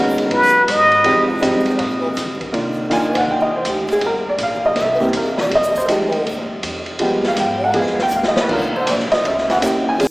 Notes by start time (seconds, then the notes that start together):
Already playing: D#2 D#3 G#3 B3 C#4 F#4
0.18 muted upright bass stroke, ride
0.30 F#2 B4, kick, ride
0.68 G#2 D#5, kick, hi-hat pedal, ride
0.92 ride
1.04 F2 F3 G#3 C4 D#4 G4, kick, ride
1.41 G2 F3 G#3 C4 D#4 G4, kick, hi-hat pedal, ride
1.65 muted upright bass stroke, ride
1.79 A#2, kick, ride
2.17 D3, kick, hi-hat pedal, ride
2.41 kick, ride
2.52 C3 D#3 A#3 D4 F4, kick, ride
2.90 F2 D#3 A#3 D4 F4 G#5, kick, hi-hat pedal, ride
3.15 F#5, ride
3.28 D#2 G5, kick
3.42 D#5
3.56 C5
3.65 D2, kick, hi-hat pedal, ride
3.69 G4
3.88 G#4, ride
4.01 G1, kick, ride
4.06 A#4
4.29 D5
4.38 A#1, kick, hi-hat pedal, ride
4.43 F5
4.66 D#5
4.76 C2, kick, snare, ride
4.81 E5
4.99 E3 A#3 C4 G4, kick
5.13 E2 A#4, kick, hi-hat pedal, ride
5.38 D5, snare
5.51 F2, kick, ride
5.55 D#5
5.75 C5, kick
5.88 D2 F3 G#3 D#4 G4, kick, hi-hat pedal, ride
6.12 ride
6.26 D#2, kick, ride
6.63 F2, kick, hi-hat pedal, ride
6.86 ride
6.99 G2 F3 G#3 B3 G4, kick, ride
7.24 snare
7.28 F5
7.37 G#2 G5, kick, hi-hat pedal, ride
7.64 F#5
7.74 F2 F3 G#3 B3 G#4, kick, ride
7.78 F5
7.87 snare
7.99 G5, snare
8.11 D2, hi-hat pedal
8.16 F5
8.23 snare
8.28 D#5
8.36 snare
8.41 B4
8.49 C2 D#3 A#3 D4 F4 A#4, kick, crash
8.76 C5
8.87 A#1 D5, kick, hi-hat pedal, ride
9.00 snare
9.10 D#5, muted upright bass stroke, snare, ride
9.24 C#2 E5, kick, ride
9.38 snare
9.50 F#5, snare, ride
9.61 D#2 A#3 C#4 E4 G4, kick, hi-hat pedal, ride
9.66 G5
9.89 G#5
9.98 D2 F3 C4 D4 G#4, kick, ride